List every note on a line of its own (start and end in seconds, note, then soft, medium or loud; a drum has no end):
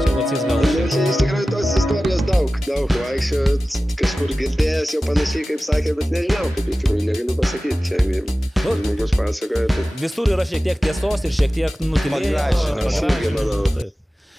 0.00 2.31 C#3 medium
0.00 2.31 B3 medium
0.00 0.69 C#4 medium
0.00 0.69 E4 medium
0.00 2.30 E4 loud
0.00 0.69 B4 medium
0.00 0.69 D#5 loud
0.00 2.29 D#5 medium
0.07 0.16 C#2 loud
0.07 kick loud
0.07 closed hi-hat loud
0.21 closed hi-hat soft
0.35 closed hi-hat medium
0.49 0.59 D#2 medium
0.49 closed hi-hat medium
0.63 kick loud
0.63 snare loud
0.63 clap medium
0.77 0.87 C#2 loud
0.91 1.11 C#3 medium
0.91 1.23 C#4 medium
0.91 1.23 E4 medium
0.91 1.23 B4 medium
0.91 1.23 D#5 medium
0.91 closed hi-hat medium
1.06 closed hi-hat medium
1.20 1.39 C#3 loud
1.20 kick loud
1.20 high tom medium
1.48 mid tom medium
1.62 1.72 D#2 medium
1.62 1.93 C#4 medium
1.62 1.94 E4 medium
1.62 1.94 B4 medium
1.62 1.94 D#5 medium
1.76 kick loud
1.76 mid tom medium
1.91 mid tom medium
2.05 2.24 B1 medium
2.05 floor tom loud
2.19 floor tom loud
2.33 2.62 A#1 loud
2.33 kick loud
2.33 closed hi-hat medium
2.47 closed hi-hat soft
2.62 closed hi-hat medium
2.75 2.85 G#1 medium
2.75 closed hi-hat medium
2.90 kick loud
2.90 snare medium
2.90 clap medium
3.04 closed hi-hat soft
3.18 3.48 C#2 medium
3.18 closed hi-hat medium
3.32 closed hi-hat medium
3.46 3.66 A#1 medium
3.46 kick loud
3.46 closed hi-hat medium
3.60 closed hi-hat soft
3.74 3.94 A#1 loud
3.74 closed hi-hat medium
3.89 closed hi-hat soft
4.03 kick loud
4.03 snare loud
4.03 clap medium
4.17 4.27 F2 medium
4.17 closed hi-hat medium
4.31 4.41 G#1 medium
4.31 closed hi-hat medium
4.46 4.55 A#1 medium
4.46 closed hi-hat soft
4.59 4.79 D#2 loud
4.59 kick loud
4.59 closed hi-hat loud
4.74 closed hi-hat soft
4.88 closed hi-hat medium
5.02 5.18 D#2 loud
5.02 closed hi-hat medium
5.16 5.36 C#2 medium
5.16 kick loud
5.16 snare medium
5.16 clap medium
5.30 closed hi-hat soft
5.44 closed hi-hat medium
5.58 closed hi-hat medium
5.72 5.92 D#2 medium
5.72 kick loud
5.72 closed hi-hat loud
5.86 closed hi-hat soft
6.01 6.20 D#2 medium
6.01 closed hi-hat medium
6.15 closed hi-hat medium
6.29 kick loud
6.29 snare loud
6.29 clap medium
6.43 6.53 D#2 medium
6.43 closed hi-hat medium
6.57 6.67 A#1 medium
6.57 closed hi-hat medium
6.72 6.82 C2 medium
6.72 closed hi-hat soft
6.86 7.15 F2 loud
6.86 kick loud
6.86 closed hi-hat loud
7.00 closed hi-hat soft
7.14 closed hi-hat medium
7.28 7.38 D#2 medium
7.28 closed hi-hat medium
7.43 kick loud
7.43 snare medium
7.43 clap medium
7.57 closed hi-hat soft
7.71 7.90 F2 loud
7.71 closed hi-hat medium
7.85 closed hi-hat medium
7.99 8.19 C2 loud
7.99 kick loud
7.99 closed hi-hat medium
8.13 closed hi-hat soft
8.28 8.47 C2 loud
8.28 closed hi-hat medium
8.42 closed hi-hat soft
8.56 kick loud
8.56 snare loud
8.56 clap medium
8.70 8.80 F2 medium
8.70 closed hi-hat medium
8.84 8.94 C#2 medium
8.84 closed hi-hat medium
8.99 9.08 G#1 medium
8.99 closed hi-hat soft
9.13 9.32 C#2 loud
9.13 kick loud
9.13 closed hi-hat medium
9.27 closed hi-hat soft
9.41 closed hi-hat medium
9.55 9.65 C#2 medium
9.55 closed hi-hat medium
9.69 9.89 D#2 medium
9.69 kick loud
9.69 snare medium
9.69 clap medium
9.84 closed hi-hat soft
9.98 closed hi-hat medium
10.12 closed hi-hat medium
10.26 10.45 D#2 medium
10.26 kick loud
10.26 closed hi-hat medium
10.40 closed hi-hat soft
10.54 10.73 D#2 loud
10.54 closed hi-hat medium
10.69 closed hi-hat soft
10.83 kick loud
10.83 snare loud
10.83 clap medium
10.96 11.06 B1 medium
10.96 closed hi-hat medium
11.10 11.20 A#1 medium
11.10 closed hi-hat medium
11.25 11.34 B1 medium
11.25 closed hi-hat soft
11.39 11.68 A#1 loud
11.39 kick loud
11.39 closed hi-hat loud
11.53 closed hi-hat soft
11.68 closed hi-hat medium
11.82 11.91 G#1 medium
11.82 closed hi-hat soft
11.96 kick loud
11.96 snare medium
11.96 clap medium
12.10 closed hi-hat soft
12.24 12.54 C#2 medium
12.24 closed hi-hat medium
12.38 closed hi-hat medium
12.52 12.72 A#1 medium
12.52 kick loud
12.52 closed hi-hat medium
12.66 closed hi-hat soft
12.81 13.00 A#1 medium
12.81 closed hi-hat medium
12.96 closed hi-hat soft
13.09 kick loud
13.09 snare loud
13.09 clap medium
13.23 13.33 F2 medium
13.23 closed hi-hat medium
13.37 13.47 G#1 medium
13.37 closed hi-hat medium
13.51 13.61 A#1 medium
13.51 closed hi-hat soft
13.65 13.82 D#2 loud
13.65 kick loud
13.65 closed hi-hat loud